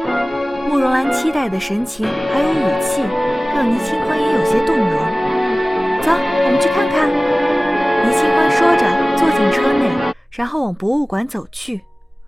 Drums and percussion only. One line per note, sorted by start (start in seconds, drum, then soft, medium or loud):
0.05 taiko medium
0.30 taiko low medium
0.55 taiko low medium
1.05 taiko medium
1.79 taiko low medium
2.03 concert bass drum medium
2.03 taiko medium
2.03 crash medium
2.53 taiko mid medium
3.27 taiko mid medium
4.02 taiko loud
4.51 taiko mid medium
5.25 taiko mid medium
5.99 taiko medium
6.49 taiko mid medium
7.24 taiko mid medium
7.98 taiko loud
8.48 taiko mid medium
9.23 taiko low-mid loud
9.47 taiko high medium
9.72 taiko low loud
9.97 taiko medium